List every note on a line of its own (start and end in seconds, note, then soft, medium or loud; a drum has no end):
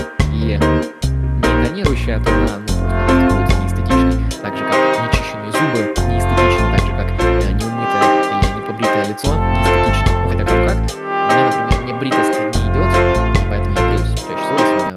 0.00 closed hi-hat soft
0.20 0.76 D2 medium
0.20 kick loud
0.20 cross-stick loud
0.20 closed hi-hat medium
0.41 0.49 A#4 soft
0.41 0.49 C5 soft
0.60 0.79 A#3 medium
0.60 0.80 D#4 medium
0.60 0.79 D#4 medium
0.60 0.79 G4 medium
0.60 0.80 A#4 medium
0.60 0.80 C5 loud
0.60 closed hi-hat medium
0.82 muted clean electric guitar stroke soft
0.82 closed hi-hat medium
1.02 1.40 C2 loud
1.02 closed hi-hat medium
1.23 muted clean electric guitar stroke soft
1.43 1.63 A#1 medium
1.43 1.61 A#3 loud
1.43 1.62 D#4 medium
1.43 1.61 D#4 medium
1.43 1.62 G4 loud
1.43 1.62 A#4 medium
1.43 1.63 C5 medium
1.43 closed hi-hat medium
1.65 closed hi-hat soft
1.85 2.22 A#1 medium
1.85 kick loud
1.85 cross-stick loud
1.85 closed hi-hat loud
2.26 2.45 G1 medium
2.26 2.44 A#3 medium
2.26 2.45 D#4 medium
2.26 2.44 D#4 medium
2.26 2.44 G4 medium
2.26 2.45 A#4 medium
2.26 2.45 C5 medium
2.26 closed hi-hat medium
2.46 muted clean electric guitar stroke soft
2.46 closed hi-hat medium
2.67 3.23 F1 medium
2.67 3.88 C3 medium
2.67 3.88 F3 medium
2.67 3.88 A3 medium
2.67 3.88 F4 medium
2.67 closed hi-hat loud
3.07 3.26 C4 medium
3.07 3.26 F4 medium
3.07 3.26 A4 medium
3.07 3.27 C5 loud
3.07 closed hi-hat medium
3.29 3.48 G1 loud
3.29 closed hi-hat medium
3.49 3.86 F1 medium
3.49 kick loud
3.49 cross-stick loud
3.49 closed hi-hat medium
3.70 3.78 A4 soft
3.70 3.78 C5 soft
3.89 4.28 A1 medium
3.89 4.08 C4 medium
3.89 4.08 F4 medium
3.89 4.08 A4 medium
3.89 4.09 C5 loud
3.89 closed hi-hat medium
4.11 closed hi-hat soft
4.31 5.52 C3 medium
4.31 5.52 D#3 medium
4.31 5.52 G3 medium
4.31 5.52 D#4 medium
4.31 closed hi-hat medium
4.72 4.91 D#4 medium
4.72 4.90 D#4 medium
4.72 4.90 G4 medium
4.72 4.91 G4 medium
4.72 4.91 C5 loud
4.72 4.91 C5 medium
4.72 closed hi-hat medium
4.93 closed hi-hat medium
5.13 kick loud
5.13 cross-stick loud
5.13 closed hi-hat medium
5.54 5.73 D#4 medium
5.54 5.72 D#4 medium
5.54 5.73 G4 medium
5.54 5.72 G4 medium
5.54 5.73 C5 loud
5.54 5.72 C5 medium
5.54 closed hi-hat medium
5.75 5.90 D#4 soft
5.75 5.89 G4 medium
5.75 5.89 C5 medium
5.75 closed hi-hat medium
5.96 6.52 F1 loud
5.96 7.17 C3 medium
5.96 7.17 F3 medium
5.96 7.17 A3 medium
5.96 7.17 F4 loud
5.96 closed hi-hat loud
6.36 6.55 F4 medium
6.36 6.55 A4 medium
6.36 6.56 C5 loud
6.36 6.55 C5 medium
6.36 closed hi-hat medium
6.58 6.76 A1 medium
6.58 closed hi-hat soft
6.78 7.15 F1 medium
6.78 kick loud
6.78 cross-stick loud
6.78 closed hi-hat medium
6.99 7.07 A4 soft
6.99 7.07 C5 soft
7.18 7.57 A1 loud
7.18 7.37 F4 medium
7.18 7.37 A4 medium
7.18 7.38 C5 loud
7.18 7.38 C5 medium
7.18 closed hi-hat medium
7.41 muted clean electric guitar stroke medium
7.41 closed hi-hat medium
7.60 8.81 D#3 medium
7.60 8.81 G3 loud
7.60 8.81 C4 medium
7.60 8.81 G4 loud
7.60 closed hi-hat medium
7.82 muted clean electric guitar stroke medium
8.01 8.20 D#4 medium
8.01 8.19 D#4 medium
8.01 8.20 G4 medium
8.01 8.20 C5 loud
8.01 8.20 C5 medium
8.01 cross-stick medium
8.01 closed hi-hat medium
8.23 closed hi-hat medium
8.42 kick loud
8.42 cross-stick loud
8.42 closed hi-hat medium
8.82 9.01 D#4 medium
8.82 9.02 G4 medium
8.82 9.01 G4 medium
8.82 9.02 C5 loud
8.82 9.02 C5 medium
8.82 closed hi-hat medium
9.04 muted clean electric guitar stroke soft
9.04 closed hi-hat medium
9.24 9.81 F1 medium
9.24 10.45 F3 medium
9.24 10.45 A3 medium
9.24 10.45 C4 medium
9.24 10.45 A4 loud
9.24 closed hi-hat loud
9.64 9.83 F4 medium
9.64 9.84 A4 medium
9.64 9.84 C5 medium
9.64 closed hi-hat medium
9.86 10.05 G1 medium
9.86 closed hi-hat soft
10.06 10.44 F1 medium
10.06 kick loud
10.06 cross-stick loud
10.06 closed hi-hat medium
10.27 10.35 A4 soft
10.27 10.35 C5 soft
10.46 10.85 A1 loud
10.46 10.65 F4 medium
10.46 10.66 A4 medium
10.46 10.66 C5 medium
10.46 10.66 C5 loud
10.46 closed hi-hat medium
10.68 closed hi-hat medium
10.88 12.09 D#3 medium
10.88 12.09 G3 medium
10.88 12.09 C4 medium
10.88 12.09 G4 loud
10.88 closed hi-hat medium
11.29 11.48 D#4 medium
11.29 11.47 D#4 medium
11.29 11.48 G4 medium
11.29 11.49 C5 loud
11.29 11.48 C5 medium
11.29 closed hi-hat medium
11.51 closed hi-hat medium
11.71 kick loud
11.71 cross-stick loud
11.71 closed hi-hat medium
12.11 12.30 D#4 medium
12.11 12.29 D#4 medium
12.11 12.30 G4 medium
12.11 12.30 G4 loud
12.11 12.31 C5 loud
12.11 12.30 C5 medium
12.11 closed hi-hat medium
12.33 12.47 D#4 medium
12.33 12.46 G4 medium
12.33 12.46 C5 medium
12.33 closed hi-hat medium
12.52 13.09 F1 loud
12.52 13.73 C3 medium
12.52 13.73 F3 medium
12.52 13.73 A3 medium
12.52 13.73 F4 loud
12.52 closed hi-hat loud
12.93 13.12 F4 medium
12.93 13.12 A4 medium
12.93 13.12 C5 medium
12.93 13.13 C5 loud
12.93 closed hi-hat medium
13.15 13.33 A1 loud
13.15 closed hi-hat soft
13.35 13.72 F1 medium
13.35 kick loud
13.35 cross-stick loud
13.35 closed hi-hat medium
13.55 13.64 A4 soft
13.55 13.64 C5 soft
13.76 14.14 A1 medium
13.76 13.94 F4 medium
13.76 13.94 A4 medium
13.76 13.95 C5 loud
13.76 13.94 C5 loud
13.76 closed hi-hat medium
13.97 muted clean electric guitar stroke soft
13.97 closed hi-hat soft
14.17 14.90 C3 loud
14.17 14.90 D#3 medium
14.17 14.90 G3 medium
14.17 14.90 D#4 medium
14.17 closed hi-hat medium
14.38 muted clean electric guitar stroke soft
14.57 14.76 D#4 loud
14.57 14.76 D#4 medium
14.57 14.77 G4 medium
14.57 14.76 G4 medium
14.57 14.77 C5 loud
14.57 14.77 C5 medium
14.57 cross-stick medium
14.57 closed hi-hat medium
14.79 closed hi-hat medium